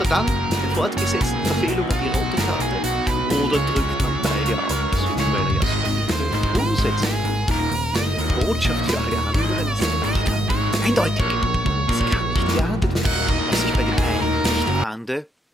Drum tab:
CC |----------------|----------------|----------------|x---------------|
HH |x-x-x-x-x-x-x-x-|x-x-x-x-x-x-x-x-|x-x-x-x-x-x-----|--o-o-o-o-o-o-o-|
SD |----o-------o---|----o-------o---|----o------oo---|----o-o-----o---|
T1 |----------------|----------------|-------------o--|----------------|
T2 |----------------|----------------|--------------o-|----------------|
FT |----------------|----------------|---------------o|----------------|
BD |o-o-------o-----|o-o-------o-----|o-o-------o-----|o------oo-o-----|

CC |----------------|----------------|----------------|x---------------|
HH |o-o-o-o-o-o-o-o-|o-o-o-o-o-o-o-o-|----------------|----o---o---o---|
SD |----o-------o---|----o-------o---|-----------o---o|----o-------o---|
T1 |----------------|----------------|----------------|----------------|
T2 |----------------|----------------|----------------|----------------|
FT |----------------|----------------|----------------|----------------|
BD |o------oo-o-----|o------oo-o-----|o-ooo-ooo-o-o-o-|o-o---o-o-------|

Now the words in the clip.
er dann bei fortgesetzten Verfehlungen die rote Karte? Oder drückt man beide Augen zu, weil er ja so gute Umsätze bringt? Die Botschaft für alle anderen ist leider eindeutig. Es kann nicht geahndet werden. Was ich bei dem einen nicht ahnde,